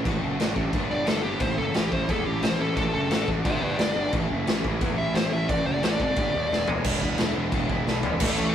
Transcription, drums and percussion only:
0.05 kick loud
0.05 crash medium
0.40 snare loud
0.40 crash medium
0.56 kick medium
0.73 kick loud
0.73 crash medium
1.07 snare loud
1.07 crash medium
1.40 kick loud
1.40 crash medium
1.74 snare loud
1.74 crash medium
1.92 kick medium
2.09 kick loud
2.09 crash medium
2.43 snare loud
2.43 crash medium
2.77 kick loud
2.77 crash medium
3.11 snare loud
3.11 crash medium
3.28 kick medium
3.45 kick loud
3.45 crash medium
3.79 snare loud
3.79 crash medium
4.13 kick loud
4.13 crash medium
4.47 snare loud
4.47 crash medium
4.65 kick medium
4.81 kick loud
4.81 crash medium
5.15 snare loud
5.15 crash medium
5.49 kick loud
5.49 crash medium
5.83 snare loud
5.83 crash medium
6.00 kick medium
6.16 kick loud
6.16 crash medium
6.53 snare medium
6.67 floor tom loud
6.84 kick loud
6.84 crash loud
6.84 crash medium
7.02 kick medium
7.18 snare loud
7.18 crash medium
7.52 kick loud
7.52 crash medium
7.69 kick medium
7.87 snare medium
8.03 floor tom medium
8.20 kick loud
8.20 crash loud
8.20 crash medium
8.37 crash medium

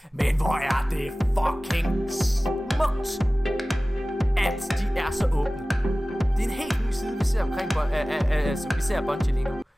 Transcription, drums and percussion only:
0.20 kick loud
0.70 finger snap medium
0.70 kick medium
1.20 kick loud
1.46 low woodblock medium
1.70 finger snap medium
1.70 kick medium
2.21 kick loud
2.71 finger snap medium
2.71 kick medium
3.21 kick loud
3.60 finger snap soft
3.70 finger snap medium
3.70 kick medium
4.20 kick loud
4.70 finger snap medium
4.70 kick medium
5.20 kick loud
5.46 low woodblock medium
5.70 finger snap medium
5.70 kick medium
6.20 kick loud
6.70 finger snap medium
6.70 kick medium
7.20 kick loud
7.59 finger snap soft
7.70 finger snap medium
7.70 kick medium
8.20 kick loud
8.70 finger snap medium
8.70 kick medium
9.20 kick loud
9.45 low woodblock medium

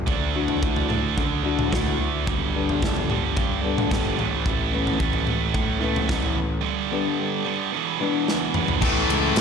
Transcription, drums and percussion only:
0.07 kick loud
0.07 floor tom medium
0.48 floor tom medium
0.63 kick loud
0.76 floor tom medium
0.90 mid tom medium
1.18 kick medium
1.18 floor tom medium
1.59 floor tom medium
1.59 mid tom medium
1.73 kick medium
1.73 snare medium
1.73 mid tom medium
1.86 floor tom medium
2.27 kick loud
2.27 floor tom medium
2.69 floor tom medium
2.82 kick loud
2.82 snare medium
2.96 floor tom medium
3.10 mid tom medium
3.37 kick loud
3.37 floor tom medium
3.78 floor tom medium
3.78 mid tom medium
3.91 kick loud
3.91 snare medium
3.91 mid tom medium
4.05 floor tom medium
4.19 mid tom medium
4.46 kick loud
4.46 floor tom medium
4.87 floor tom medium
5.00 kick loud
5.13 floor tom medium
5.27 mid tom medium
5.54 kick loud
5.54 floor tom medium
5.96 floor tom medium
5.96 mid tom medium
6.09 kick loud
6.09 snare medium
6.09 mid tom medium
6.23 floor tom medium
8.28 snare medium
8.54 mid tom medium
8.68 floor tom medium
8.82 kick loud
8.82 crash loud
9.10 ride medium
9.36 ride loud

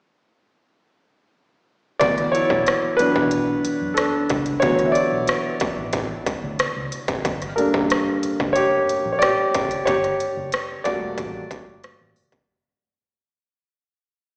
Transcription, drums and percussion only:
2.01 kick medium
2.01 closed hi-hat medium
2.18 cross-stick soft
2.18 closed hi-hat soft
2.35 closed hi-hat medium
2.50 kick medium
2.67 cross-stick loud
2.67 closed hi-hat medium
2.99 closed hi-hat medium
3.16 kick medium
3.31 closed hi-hat medium
3.65 closed hi-hat medium
3.97 cross-stick medium
3.97 closed hi-hat medium
4.30 kick medium
4.30 closed hi-hat medium
4.46 closed hi-hat soft
4.62 kick medium
4.62 closed hi-hat medium
4.79 cross-stick soft
4.79 closed hi-hat soft
4.95 closed hi-hat medium
5.27 cross-stick loud
5.27 closed hi-hat medium
5.60 kick medium
5.60 closed hi-hat medium
5.93 kick medium
5.93 closed hi-hat medium
6.26 kick medium
6.26 closed hi-hat medium
6.59 cross-stick loud
6.59 closed hi-hat medium
6.92 closed hi-hat medium
7.08 kick medium
7.08 closed hi-hat soft
7.25 kick medium
7.25 closed hi-hat medium
7.42 cross-stick soft
7.42 closed hi-hat soft
7.58 closed hi-hat medium
7.74 kick medium
7.90 cross-stick loud
7.90 closed hi-hat medium
8.23 closed hi-hat medium
8.40 kick medium
8.56 closed hi-hat medium
8.89 closed hi-hat medium
9.22 cross-stick loud
9.22 closed hi-hat medium
9.54 kick medium
9.54 closed hi-hat medium
9.71 closed hi-hat soft
9.87 kick medium
9.87 closed hi-hat medium
10.04 cross-stick soft
10.04 closed hi-hat soft
10.20 closed hi-hat medium
10.52 cross-stick loud
10.52 closed hi-hat medium
10.85 kick medium
10.85 closed hi-hat medium
11.18 kick medium
11.18 closed hi-hat medium
11.51 kick medium
11.51 closed hi-hat medium
11.84 cross-stick loud
11.84 closed hi-hat medium
12.16 open hi-hat soft
12.32 kick medium
12.32 closed hi-hat medium

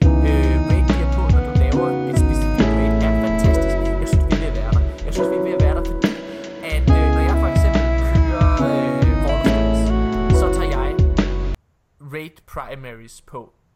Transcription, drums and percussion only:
0.02 kick loud
0.02 closed hi-hat medium
0.28 closed hi-hat soft
0.43 closed hi-hat medium
0.70 kick medium
0.70 closed hi-hat medium
0.88 snare loud
0.88 closed hi-hat medium
1.12 closed hi-hat soft
1.29 kick medium
1.29 closed hi-hat medium
1.55 kick medium
1.55 closed hi-hat medium
1.72 closed hi-hat medium
2.16 kick medium
2.16 closed hi-hat medium
2.42 closed hi-hat soft
2.58 snare loud
2.58 closed hi-hat medium
3.01 closed hi-hat medium
3.27 closed hi-hat soft
3.44 kick loud
3.44 closed hi-hat medium
3.70 closed hi-hat soft
3.85 closed hi-hat medium
4.13 kick medium
4.13 closed hi-hat soft
4.31 snare loud
4.31 closed hi-hat medium
4.55 closed hi-hat soft
4.72 kick medium
4.72 closed hi-hat medium
4.98 closed hi-hat soft
5.15 closed hi-hat medium
5.60 kick medium
5.60 closed hi-hat medium
5.85 closed hi-hat soft
6.02 snare loud
6.02 closed hi-hat medium
6.44 closed hi-hat medium
6.70 closed hi-hat soft
6.87 kick loud
6.87 closed hi-hat medium
7.13 closed hi-hat soft
7.29 closed hi-hat medium
7.56 kick medium
7.56 closed hi-hat soft
7.74 snare medium
7.74 closed hi-hat medium
7.98 closed hi-hat soft
8.15 kick medium
8.15 closed hi-hat medium
8.41 kick loud
8.41 closed hi-hat soft
8.57 closed hi-hat medium
9.02 kick medium
9.02 closed hi-hat medium
9.28 closed hi-hat soft
9.45 snare loud
9.45 closed hi-hat medium
9.86 closed hi-hat medium
10.12 closed hi-hat soft
10.30 kick loud
10.30 closed hi-hat medium
10.56 closed hi-hat soft
10.72 closed hi-hat medium
10.99 kick medium
10.99 closed hi-hat soft
11.17 snare loud
11.17 closed hi-hat medium

